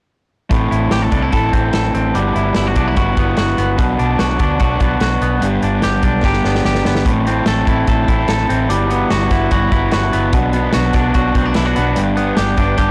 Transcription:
0.50 A1 A2 A3 C4 E4 A4, kick, closed hi-hat
0.71 A1 E4, closed hi-hat
0.91 A1 G4, snare, closed hi-hat
1.02 A4
1.11 C2 C4 D4 E4 A4, kick, closed hi-hat
1.22 E4
1.31 A1 A3 C4 E4, kick, closed hi-hat
1.35 A4
1.53 A1 C4, kick, closed hi-hat
1.73 A1 A4, snare, closed hi-hat
1.94 A1 C4, closed hi-hat
2.14 G1 G3 B3 E4 F#4, closed hi-hat
2.35 G1 E4, closed hi-hat
2.55 G1 E4, snare, closed hi-hat
2.67 F#4
2.75 B1 B3 D4 E4 F#4, kick, closed hi-hat
2.88 E4
2.95 G1 G3 B3 E4 F#4, kick, closed hi-hat
3.16 G1 B3 E4 F#4, kick, closed hi-hat
3.37 G1 F#4, snare, closed hi-hat
3.58 G1 B3, closed hi-hat
3.77 B1 B2 F#3 B3 D4 F#4, kick, closed hi-hat
3.99 B1 D4, closed hi-hat
4.19 B1 F#4, snare, closed hi-hat
4.39 D2 B3 D4 F#4, kick, closed hi-hat
4.58 B1 B2 F#3 B3 D4 F#4, kick, closed hi-hat
4.79 B1 B3 D4 F#4, kick, closed hi-hat
5.00 B1 F#4, snare, closed hi-hat
5.21 B1 B3, closed hi-hat
5.40 G1 G2 G3 B3 D4, closed hi-hat
5.45 G4
5.62 G1 D4, closed hi-hat
5.82 G1 G4, snare, closed hi-hat
6.03 B1 D4, kick, closed hi-hat
6.23 G1 G3 B3 D4 G4, kick, snare
6.33 snare
6.44 G1 B3 D4 G4, snare
6.55 snare
6.65 G1 G4, snare
6.75 snare
6.85 G1 B3, snare
6.95 snare
7.05 A1 A2 A3 C4 E4 A4, kick, closed hi-hat
7.25 C4 E4 A4, closed hi-hat
7.46 A1 A3 C4 E4 A4, snare, closed hi-hat
7.67 A1 C4 E4 A4, kick, closed hi-hat
7.87 A1 A3 C4 E4 A4, kick, closed hi-hat
8.08 A1 C4 E4 A4, kick, closed hi-hat
8.28 A1 A3 C4 E4 A4, snare, closed hi-hat
8.49 A1 C4 E4 A4, closed hi-hat
8.69 G1 G3 B3 E4 F#4, closed hi-hat
8.89 B3 E4 F#4, closed hi-hat
9.09 G1 G3 B3 E4 F#4, snare, closed hi-hat
9.31 G1 B3 E4 F#4, kick, snare, closed hi-hat
9.51 G1 G3 B3 E4 F#4, kick, closed hi-hat
9.71 G1 B3 E4 F#4, kick, closed hi-hat
9.91 G1 G3 B3 E4 F#4, snare, closed hi-hat
10.12 G1 B3 E4 F#4, closed hi-hat
10.33 B1 B2 F#3 B3 D4 F#4, kick, closed hi-hat
10.53 D4 F#4, closed hi-hat
10.57 B3
10.73 B1 F#3 B3 D4, snare, closed hi-hat
10.77 F#4
10.93 B1 D4 F#4, kick, snare, closed hi-hat
10.97 B3
11.14 B1 B2 F#3 B3 D4 F#4, kick, closed hi-hat
11.35 B1 B3 C4 D4 F#4, kick, closed hi-hat
11.45 D4
11.54 B1 F#3 B3 D4 E4, snare, closed hi-hat
11.59 F#4
11.66 F#4
11.76 B1 B3 D4 F#4, closed hi-hat
11.96 G1 G2 G3 B3 D4 G4, closed hi-hat
12.16 B3 D4 G4, closed hi-hat
12.37 G1 G3 B3 D4 G4, snare, closed hi-hat
12.57 G1 B3 D4 G4, kick, closed hi-hat
12.77 G1 G3 B3 D4 G4, kick, closed hi-hat

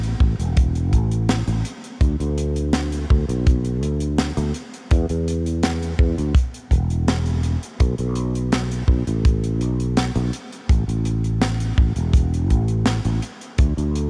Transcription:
Already playing: A1
0.03 closed hi-hat
0.20 A1, kick
0.39 E1, closed hi-hat
0.57 kick, closed hi-hat
0.75 closed hi-hat
0.93 A1, kick, closed hi-hat
1.12 closed hi-hat
1.29 snare, closed hi-hat
1.48 A1, closed hi-hat
1.65 closed hi-hat
1.84 closed hi-hat
2.01 D2, kick, closed hi-hat
2.20 D2, closed hi-hat
2.38 closed hi-hat
2.56 closed hi-hat
2.73 snare, closed hi-hat
2.92 closed hi-hat
3.10 D2, kick
3.29 B1, closed hi-hat
3.47 kick, closed hi-hat
3.65 closed hi-hat
3.82 D2, closed hi-hat
4.00 closed hi-hat
4.18 snare, closed hi-hat
4.37 D2, closed hi-hat
4.54 closed hi-hat
4.74 closed hi-hat
4.91 E2, kick, closed hi-hat
5.09 E2, closed hi-hat
5.28 closed hi-hat
5.46 closed hi-hat
5.63 snare, closed hi-hat
5.82 closed hi-hat
5.99 E2, kick
6.18 D2, closed hi-hat
6.35 kick, closed hi-hat
6.54 closed hi-hat
6.71 E1, kick, closed hi-hat
6.90 closed hi-hat
7.08 snare, closed hi-hat
7.26 closed hi-hat
7.43 closed hi-hat
7.63 closed hi-hat
7.80 B1, kick, closed hi-hat
7.98 B1, closed hi-hat
8.15 closed hi-hat
8.35 closed hi-hat
8.52 snare, closed hi-hat
8.72 closed hi-hat
8.88 B1, kick
9.07 A1, closed hi-hat
9.25 kick, closed hi-hat
9.44 closed hi-hat
9.61 B1, closed hi-hat
9.80 closed hi-hat
9.97 snare, closed hi-hat
10.16 B1, closed hi-hat
10.33 closed hi-hat
10.52 closed hi-hat
10.69 A1, kick, closed hi-hat
10.88 A1, closed hi-hat
11.05 closed hi-hat
11.24 closed hi-hat
11.42 snare, closed hi-hat
11.60 closed hi-hat
11.78 A1, kick
11.96 E1, closed hi-hat
12.13 kick, closed hi-hat
12.34 closed hi-hat
12.50 A1, kick, closed hi-hat
12.68 closed hi-hat
12.86 snare, closed hi-hat
13.05 A1, closed hi-hat
13.22 closed hi-hat
13.41 closed hi-hat
13.58 D2, kick, closed hi-hat
13.77 D2, closed hi-hat
13.96 closed hi-hat

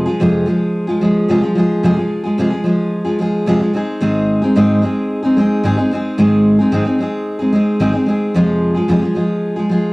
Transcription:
0.06 F3 G#3 F4 G#4
0.20 F2 C3 F3 G#3 F4 G#4
0.46 F3 G#3 F4 G#4
0.87 F3 G#3 F4 G#4
1.01 F3 G#3 F4 G#4
1.28 F2 C3 F3 G#3 F4 G#4
1.42 F3 G#3 F4 G#4
1.55 F3 G#3 F4 G#4
1.83 F2 C3 F3 G#3 F4 G#4
1.97 F3 G#3 F4 G#4
2.24 F3 G#3 F4 G#4
2.38 F2 C3 F3 G#3 F4 G#4
2.50 F3 G#3 F4 G#4
2.64 F3 G#3 F4 G#4
3.05 F3 G#3 F4 G#4
3.19 F3 G#3 F4 G#4
3.46 F2 C3 F3 G#3 F4 G#4
3.60 F3 G#3 F4 G#4
3.73 G#3 C4 D#4 G#4
4.01 G#2 D#3 G#3 C4 D#4 G#4
4.42 G#3 C4 D#4 G#4
4.56 G#2 D#3 G#3 C4 D#4 G#4
4.82 G#3 C4 D#4 G#4
5.23 G#3 C4 D#4 G#4
5.37 G#3 C4 D#4 G#4
5.64 G#2 D#3 G#3 C4 D#4 G#4
5.77 G#3 C4 D#4 G#4
5.91 G#3 C4 D#4 G#4
6.18 G#2 D#3 G#3 C4 D#4 G#4
6.59 G#3 C4 D#4 G#4
6.72 G#2 D#3 G#3 C4 D#4 G#4
6.85 G#3 C4 D#4 G#4
6.99 G#3 C4 D#4 G#4
7.39 G#3 C4 D#4 G#4
7.53 G#3 C4 D#4 G#4
7.80 G#2 D#3 G#3 C4 D#4 G#4
7.92 G#3 C4 D#4 G#4
8.06 G#3 C4 D#4 G#4
8.34 F2 C3 F3 G#3 F4 G#4
8.74 F3 G#3 F4 G#4
8.88 F2 C3 F3 G#3 F4 G#4
9.01 F3 G#3 F4 G#4
9.15 F3 G#3 F4 G#4
9.56 F3 G#3 F4 G#4
9.69 F3 G#3 F4 G#4

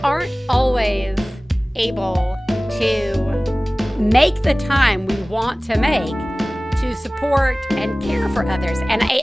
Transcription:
Already playing: B1
0.07 B4
0.20 G#1 B4, open hi-hat
0.52 G1 A3 B3 E4 G4, kick, closed hi-hat
0.85 closed hi-hat
1.17 B1, snare, closed hi-hat
1.50 kick, closed hi-hat
1.83 A1 A3 B3 E4, closed hi-hat
2.15 F#5, kick, closed hi-hat
2.48 G1 A3 A#3 F4 E5, snare, closed hi-hat
2.69 D5
2.81 G1 C#5, open hi-hat
3.13 F#1 A3 C#4 E4, closed hi-hat
3.33 B4
3.46 A4, closed hi-hat
3.66 closed hi-hat
3.79 G1, snare, closed hi-hat
3.99 F#4
4.11 A4, kick, closed hi-hat
4.44 A1 G3 B3 D4 D5, kick, closed hi-hat
4.76 kick, closed hi-hat
5.09 B1, snare, closed hi-hat
5.42 D#2, closed hi-hat
5.74 D2 E3 C#4 D4 E4 F#4 A4, kick, closed hi-hat
5.80 F#3
6.07 A4, closed hi-hat
6.27 muted upright bass stroke
6.39 E2, snare, closed hi-hat
6.72 kick, closed hi-hat
7.05 D2 A4, closed hi-hat
7.37 C5, kick, closed hi-hat
7.69 C#2 G#3 C#4 D#4 F4 C5, snare, closed hi-hat
8.02 C#2 G#3 C#4 D#4 F4 G4 A#4, open hi-hat
8.35 C2 G3 C4 D4 E4 B4, closed hi-hat
8.68 closed hi-hat
8.88 muted upright bass stroke
9.00 D2 A4, snare, closed hi-hat

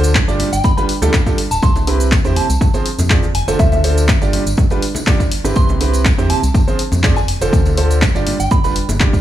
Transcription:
Already playing: D2 D3 D4 F4 A4 C5
0.04 tambourine, shaker
0.15 kick, clap, shaker
0.28 G1 G3 D4 F4 G4 D5, tambourine, shaker
0.39 open hi-hat, high conga
0.53 G1 G5, tambourine, shaker
0.64 B5, kick, tambourine, shaker
0.77 G3 D4 F4 G4 B4 B5, tambourine, shaker
0.89 open hi-hat
1.02 D2 G3 D4 F4 G4 A4, tambourine, high conga, shaker
1.13 kick, clap, tambourine, shaker
1.26 G3 D4 F4 G4 A4, kick, tambourine, shaker
1.38 open hi-hat
1.51 D1 A5, tambourine, shaker
1.62 C2 C6, kick, tambourine, shaker
1.75 tambourine, high conga, shaker
1.87 C3 C4 E4 G4 B4, open hi-hat
2.00 tambourine, shaker
2.12 kick, clap, tambourine, shaker
2.25 E2 C3 C4 E4 G4 C5, tambourine, shaker
2.36 A5, open hi-hat, high conga
2.49 C2, tambourine, shaker
2.61 kick, tambourine, shaker
2.74 F3 C4 F4 G#4 C5, tambourine, shaker
2.86 open hi-hat
2.99 F2, tambourine, high conga, shaker
3.10 F3 C4 F4 G#4 D5, kick, clap, tambourine, shaker
3.23 F2, tambourine, shaker
3.35 F1 G#5, open hi-hat
3.48 F1 D3 D4 F4 A4 C5, tambourine, shaker
3.59 D2 E5, kick, tambourine, shaker
3.72 E5, tambourine, high conga, shaker
3.84 D3 D4 F4 A4 C5, open hi-hat
3.98 tambourine, shaker
4.08 kick, clap, tambourine, shaker
4.21 G1 G3 D4 F4 G4 D5, tambourine, shaker
4.33 open hi-hat, high conga
4.46 G1, tambourine, shaker
4.57 kick, tambourine, shaker
4.70 G3 D4 F4 G4 B4, tambourine, shaker
4.82 open hi-hat
4.95 tambourine, high conga, shaker
5.07 G3 D4 F4 G4 D5, kick, clap, tambourine, shaker
5.20 kick, tambourine, shaker
5.32 open hi-hat
5.44 G1 C3 C4 E4 G4 B4, tambourine, shaker
5.55 C2 C6, kick, tambourine, shaker
5.69 tambourine, high conga, shaker
5.81 C3 C4 E4 G4 B4, open hi-hat
5.93 tambourine, shaker
6.05 kick, clap, tambourine, shaker
6.18 E2 C3 C4 E4 G4 C5, tambourine, shaker
6.30 A5, open hi-hat, high conga
6.43 C2, tambourine, shaker
6.54 kick, tambourine, shaker
6.67 F3 C4 F4 G#4 C5, tambourine, shaker
6.79 open hi-hat
6.92 F2, tambourine, high conga, shaker
7.03 F3 C4 F4 G#4 D5, kick, clap, tambourine, shaker
7.16 F2 G#5, tambourine, shaker
7.28 F1, open hi-hat
7.41 F1 D3 D4 F4 A4 C5, tambourine, shaker
7.53 D2, kick, tambourine, shaker
7.66 tambourine, high conga, shaker
7.77 D3 D4 F4 A4 C5, open hi-hat
7.91 tambourine, shaker
8.02 kick, clap, tambourine, shaker
8.15 G1 G3 D4 F4 G4 D5, tambourine, shaker
8.27 open hi-hat, high conga
8.39 G1 G5, tambourine, shaker
8.51 B5, kick, tambourine, shaker
8.64 F1 G3 D4 F4 G4 B4 B5, tambourine, shaker
8.76 open hi-hat
8.89 G1, tambourine, high conga, shaker
9.00 G3 D4 F4 G4 D5, kick, clap, tambourine, shaker
9.13 kick, tambourine, shaker

